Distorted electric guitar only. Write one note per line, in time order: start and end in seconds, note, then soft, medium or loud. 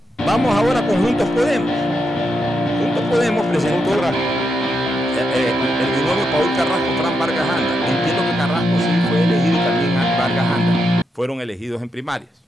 4.12 4.61 C3 medium
4.12 4.40 G3 medium
4.12 4.38 C4 medium
4.12 4.37 E4 medium
4.38 4.62 G3 medium
4.38 4.62 C4 medium
4.38 4.63 E4 medium
4.61 5.57 C3 medium
4.61 5.35 G3 medium
4.61 5.35 C4 medium
4.61 5.34 E4 medium
5.35 5.59 G3 medium
5.35 5.60 C4 medium
5.35 5.60 E4 medium
5.59 6.06 C3 medium
5.59 5.86 G3 medium
5.59 5.86 C4 loud
5.59 5.83 E4 medium
5.85 6.07 G3 medium
5.85 6.08 C4 medium
5.85 6.09 E4 medium
6.07 6.55 C3 medium
6.07 6.33 G3 medium
6.07 6.32 C4 medium
6.07 6.31 E4 loud
6.32 6.56 G3 medium
6.32 6.56 C4 medium
6.32 6.57 E4 medium
6.56 7.54 C3 medium
6.56 7.31 G3 medium
6.56 7.30 C4 medium
6.56 7.28 E4 medium
7.29 7.54 G3 medium
7.29 7.55 C4 medium
7.29 7.56 E4 medium
7.55 7.79 C3 medium
7.55 7.79 G3 medium
7.55 7.80 C4 medium
7.55 7.79 E4 medium
7.80 8.05 A#2 medium
7.80 8.05 D3 medium
7.80 8.05 F3 medium
7.80 8.04 A#3 medium
7.80 8.04 D4 medium
8.06 8.79 A#2 medium
8.06 8.79 F3 medium
8.06 8.77 A#3 medium
8.77 9.50 A#2 medium
8.77 9.51 F3 medium
8.77 9.50 A#3 medium
9.51 9.99 A#2 medium
9.51 10.00 F3 medium
9.51 10.01 A#3 medium
10.00 10.73 A#2 medium
10.00 10.73 F3 medium
10.00 10.72 A#3 loud
10.73 11.02 A#2 medium
10.73 11.02 F3 medium
10.73 11.02 A#3 medium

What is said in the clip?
Vamos ahora con Juntos Podemos. Juntos Podemos presentó Carrasco. Eh, eh, el binomio Paul Carrasco-Fran Vargas Anda. Entiendo que Carrasco sí fue elegido y también Vargas Anda fueron elegidos en primarias.